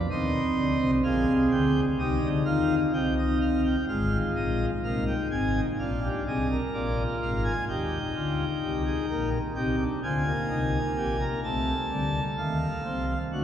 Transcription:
0.10 D#2 D#3 C4 C5 D#5
0.56 D2 D3
0.80 C2 C3
1.04 A#1 A#2 G#4 F5
1.27 C2 C3
1.51 D2 D3 G5
1.99 C2 C3 D#4 G4 D#5
2.22 D2 D3
2.45 D#2 D#3 F4 F5
2.94 C2 C3 D#4 G5
3.18 D#5
3.41 F5
3.64 G5
3.88 G#1 G#2 G#3 F4 F5
4.36 A#1 A#2 D#5
4.84 C2 C3 A#3 D#4 F5
5.08 G5
5.31 G#1 G#2 C4 G#5
5.79 A#1 A#2 D4 F4 F5
6.03 G4
6.27 C2 C3 G#4 D#5
6.51 A#4
6.73 A#1 A#2 F4 D5
7.22 G#1 G#2 F5
7.44 G#5
7.69 D#2 D#3 D#4 G4 G5
8.16 D2 D3 F4
8.63 C2 C3 G4
8.86 G#4
9.09 A#1 A#2 A#4
9.55 C2 C3 D#4 G4 G5
9.79 D4
10.03 D2 D3 C4 F4 G#5
10.26 A#3
10.49 C2 C3 D#4
10.96 A#1 A#2 G4
11.20 A#4
11.44 C2 C3 A3 A4 A5
11.91 D2 D3 G3
12.38 D#2 D#3 A3 F5
12.61 A#3
12.85 C2 C3 C4
13.32 D2 D3 A3 F#4 F#5

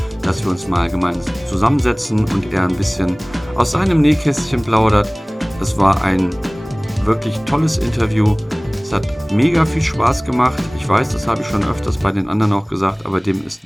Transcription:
Already playing: A3 C4 G4
0.00 A4
0.11 A1, closed hi-hat
0.24 E2 G4 A4, snare, closed hi-hat
0.37 A1 A3, mid tom
0.50 closed hi-hat
0.62 A1 A3, closed hi-hat
0.75 B1 B2 B3 D4 F4 D5, kick, closed hi-hat
0.88 B1
1.01 F4, closed hi-hat
1.14 F1 C5, closed hi-hat
1.27 B1 B4, snare, closed hi-hat
1.40 B1 B3
1.53 B1, kick, closed hi-hat
1.66 B1 B3, closed hi-hat, mid tom
1.79 B1 B3 B4, kick, closed hi-hat
1.92 B1
2.05 F4 A4, closed hi-hat
2.18 B1, closed hi-hat
2.31 F1 F4 B4, snare, closed hi-hat
2.44 B1 B3
2.57 closed hi-hat, mid tom
2.69 B1 B3, closed hi-hat
2.82 B1 B3 D5, kick, closed hi-hat
2.96 B1
3.08 F4 B4, closed hi-hat
3.21 F1, closed hi-hat
3.34 B1 B4, snare, closed hi-hat
3.47 B1 B3
3.60 B1, kick, closed hi-hat
3.73 B1 B3, kick, closed hi-hat, mid tom
3.86 B1 B3 D5, kick, closed hi-hat
3.99 B1
4.12 F4, kick, closed hi-hat
4.25 B1, closed hi-hat
4.38 F1 F4 B4, snare, closed hi-hat
4.51 B1 B3, mid tom
4.64 closed hi-hat
4.76 B1 B3, closed hi-hat
4.89 A1 A3 C4 G4 D5, kick, closed hi-hat
5.02 A1
5.15 E4, closed hi-hat
5.28 A2 C5, closed hi-hat
5.41 A1 A4, snare, closed hi-hat
5.54 A1 A3
5.67 A1, kick, closed hi-hat
5.80 A1 A3, closed hi-hat, mid tom
5.93 A1 A3 B4, kick, closed hi-hat
6.05 A1
6.19 E4 A4, closed hi-hat
6.31 A1, closed hi-hat
6.44 E2 G4 A4, snare, closed hi-hat
6.57 A1 A3
6.71 closed hi-hat, mid tom
6.83 A1 A3, closed hi-hat
6.96 A1 A3 D5, kick, closed hi-hat
7.09 A1
7.22 E4, closed hi-hat
7.35 A2 C5, closed hi-hat
7.48 A1 A4, snare, closed hi-hat
7.61 A1 A3
7.74 A1, kick, closed hi-hat
7.87 A1 A3, kick, closed hi-hat, mid tom
8.00 A1 A3 B4, kick, closed hi-hat
8.13 A1
8.26 E4 A4, kick, closed hi-hat
8.39 A1, closed hi-hat
8.52 E2 G4 A4, snare, closed hi-hat
8.64 A1 A3, mid tom
8.77 closed hi-hat
8.90 A1 A3, closed hi-hat
9.03 D2 D3 D4 F#4 A4 D5, kick, closed hi-hat
9.16 D2
9.29 A4, closed hi-hat
9.42 D1 C5, closed hi-hat
9.55 D2 A4 D5, snare, closed hi-hat
9.68 D2 D4
9.81 D2, kick, closed hi-hat
9.94 D2 D4, closed hi-hat, mid tom
10.07 D2 D4 E5, kick, closed hi-hat
10.20 D2
10.33 A4, closed hi-hat
10.45 D2 D5, closed hi-hat
10.58 A1 F#4 D5, snare, closed hi-hat
10.71 D2 D4
10.85 closed hi-hat, mid tom
10.97 D2 D4, closed hi-hat
11.10 D2 D4 D5, kick, closed hi-hat
11.23 D2, snare
11.36 A4, closed hi-hat
11.49 D1, closed hi-hat
11.62 D2 B4 D5, snare, closed hi-hat
11.75 D2 D4
11.87 D2 A4, kick, closed hi-hat
12.01 D2 D4, kick, closed hi-hat, mid tom

